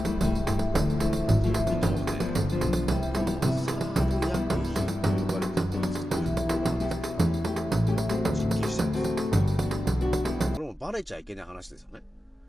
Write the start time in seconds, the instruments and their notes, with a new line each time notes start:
Already playing: double bass C2, nylon-string guitar C3
0.05 nylon-string guitar G3 A3 E4, pandeiro
0.21 double bass C2, nylon-string guitar G2 G3 A3 E4, pandeiro
0.35 pandeiro
0.46 double bass G2, nylon-string guitar G3 A3 E4, pandeiro
0.59 pandeiro
0.75 double bass D2, nylon-string guitar D3 F3 A3 E4, pandeiro
0.90 pandeiro
1.00 nylon-string guitar F3 A3 E4, pandeiro
1.13 pandeiro
1.28 double bass G#1, pandeiro
1.44 nylon-string guitar F3 A3 E4, pandeiro
1.54 pandeiro
1.67 nylon-string guitar F3 B3 D4, pandeiro
1.82 double bass G1, nylon-string guitar G2, pandeiro
1.96 pandeiro
2.07 pandeiro
2.20 nylon-string guitar F3 B3 D4, pandeiro
2.35 double bass G1, nylon-string guitar D3, pandeiro
2.50 nylon-string guitar F3 B3 D4, pandeiro
2.61 double bass B1, pandeiro
2.73 pandeiro
2.88 double bass C2, nylon-string guitar C3 G3 B3 E4, pandeiro
3.03 pandeiro
3.15 nylon-string guitar G3 B3 E4, pandeiro
3.27 pandeiro
3.42 nylon-string guitar G2 G3 B3 E4, double bass C3, pandeiro
3.57 pandeiro
3.68 pandeiro
3.81 pandeiro
3.96 double bass C2, nylon-string guitar C3 G3 B3 E4, pandeiro
4.11 pandeiro
4.22 pandeiro
4.34 nylon-string guitar G3 B3 E4, pandeiro
4.50 double bass C2, nylon-string guitar G2 G3 B3 E4, pandeiro
4.64 pandeiro
4.76 double bass G2, nylon-string guitar G3 B3 E4, pandeiro
4.88 pandeiro
5.04 double bass G2, nylon-string guitar G2 F#3 B3 D4, pandeiro
5.18 pandeiro
5.29 nylon-string guitar F#3 B3 D4, pandeiro
5.42 pandeiro
5.57 double bass F#2, nylon-string guitar D3, pandeiro
5.72 nylon-string guitar F#3 B3 D4, pandeiro
5.83 pandeiro
5.95 pandeiro
6.11 double bass E2, nylon-string guitar E3 B3 E4 G4, pandeiro
6.25 double bass B1, pandeiro
6.37 pandeiro
6.49 nylon-string guitar B3 E4 G4, pandeiro
6.65 double bass B1, nylon-string guitar B2, pandeiro
6.80 nylon-string guitar B3 E4 G4, pandeiro
6.91 pandeiro
7.04 pandeiro
7.18 double bass E2, nylon-string guitar E3 A3 C#4 G4, pandeiro
7.34 pandeiro
7.45 nylon-string guitar A3 C#4 G4, pandeiro
7.56 pandeiro
7.72 double bass A1, nylon-string guitar E3, pandeiro
7.87 nylon-string guitar A3 C#4 G4, pandeiro
7.98 pandeiro
8.09 nylon-string guitar A3 C4 F#4, pandeiro
8.25 double bass D2, nylon-string guitar D3, pandeiro
8.40 double bass A1, pandeiro
8.51 pandeiro
8.63 nylon-string guitar A3 C4 F#4, pandeiro
8.79 double bass D2, nylon-string guitar A2, pandeiro
8.93 nylon-string guitar A3 C4 F#4, pandeiro
9.04 pandeiro
9.17 pandeiro
9.32 double bass G1, nylon-string guitar G3 B3 D4 F#4, pandeiro
9.47 pandeiro
9.58 nylon-string guitar B3 D4 F#4, pandeiro
9.71 pandeiro
9.86 double bass B1, nylon-string guitar D3, pandeiro
10.01 nylon-string guitar B3 D4 F#4, pandeiro
10.13 pandeiro
10.24 nylon-string guitar G3 B3 E4, pandeiro
10.39 double bass C2, nylon-string guitar C3, pandeiro